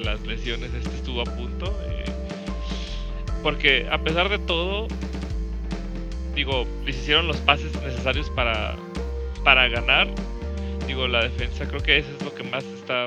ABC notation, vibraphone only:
X:1
M:4/4
L:1/16
Q:"Swing 16ths" 1/4=74
K:Gdor
V:1 name="Vibraphone"
[F,EA]3 [F,EA]12- [F,EA] | [F,EA]3 [F,EA]8 z [F,Ec]4 | [G,FB]3 [G,FB]12- [G,FB] | [G,FB]3 [G,FB]8 [G,FB]4- [G,FB] |]